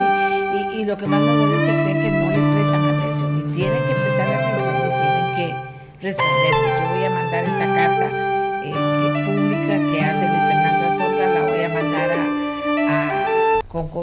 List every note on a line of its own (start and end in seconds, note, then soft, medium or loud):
0.00 1.71 G3 medium
0.00 0.75 G4 medium
0.00 0.71 G5 medium
1.05 2.33 D3 medium
1.05 1.52 D4 medium
1.05 1.55 D5 medium
1.51 1.92 E4 medium
1.51 1.95 E5 medium
1.93 2.33 E4 medium
1.93 2.38 E5 medium
2.34 4.26 D3 medium
2.34 2.95 D4 medium
2.34 3.31 D5 medium
2.68 3.95 A3 soft
2.98 4.26 D4 soft
2.98 3.29 D4 medium
3.60 5.54 C3 medium
3.60 4.26 C5 medium
3.64 4.61 C5 medium
3.96 5.23 G3 soft
4.25 5.55 C4 soft
4.25 4.58 E5 medium
4.57 4.83 G4 medium
4.57 4.91 G5 medium
4.83 4.91 A4 soft
4.90 5.55 G4 medium
4.90 5.52 G5 medium
6.11 6.21 D5 medium
6.18 8.12 C3 medium
6.18 6.52 C5 medium
6.18 6.54 C6 loud
6.51 6.82 A4 medium
6.51 6.69 A5 medium
6.68 6.86 G5 medium
6.82 7.28 A4 medium
6.82 7.45 A5 medium
7.31 7.48 A4 medium
7.45 9.38 G3 medium
7.45 7.95 G4 medium
7.45 8.07 G5 medium
7.96 8.13 A4 medium
8.10 8.60 G4 medium
8.10 8.56 G5 medium
8.72 10.67 D3 medium
8.72 9.10 D4 medium
8.72 9.16 D5 medium
9.15 9.39 E5 medium
9.37 9.55 D4 medium
9.37 9.54 D5 medium
9.53 9.74 E4 medium
9.53 9.71 E5 medium
9.70 10.06 D4 medium
9.70 10.03 D5 medium
10.00 11.96 G3 medium
10.00 10.99 G5 medium
10.04 10.15 G4 medium
10.14 10.22 A4 medium
10.21 10.31 G4 medium
10.29 10.37 A4 medium
10.34 11.65 D4 soft
10.34 10.44 G4 medium
10.43 10.54 A4 medium
10.52 10.61 G4 medium
10.60 10.70 A4 medium
10.67 11.97 G4 soft
10.67 11.01 G4 medium
11.00 11.83 A4 medium
11.00 11.14 A5 medium
11.15 11.50 G5 medium
11.48 11.82 E5 medium
11.80 12.00 D4 medium
11.80 11.98 D5 medium
11.97 12.15 C5 medium
11.97 12.17 C5 medium
12.14 12.63 D4 medium
12.14 12.61 D5 medium
12.62 13.07 D4 medium
12.62 12.79 D5 medium
12.77 13.12 E5 medium
13.10 13.25 G4 medium
13.10 13.28 G5 medium
13.26 13.61 A4 medium
13.26 13.61 A5 medium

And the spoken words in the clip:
y, y, lo que más me duele es que creen que no les prestan atención y tienen que prestarle atención y tienen que responderles. Yo voy a mandar esta carta eh, que pública que hace Luis Fernando Astorga, la voy a mandar a, a